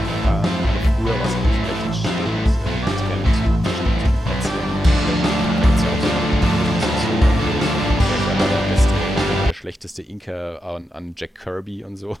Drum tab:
CC |----------------|----------------|----------------|x---------------|
HH |o---o---o---o---|o---o---o---o---|o---o---o---o---|----o---o---o---|
SD |----o-------o---|----o-------o---|----o-------o---|--o-o-------o---|
BD |--o---o-o-----o-|--------o-------|o-o---o-o-------|o-------o------o|

CC |----------------|x---------------|
HH |o---o---o---o---|----o---o---o---|
SD |--o-o-------o---|--o-o-------o---|
BD |o-------o------o|o-------o------o|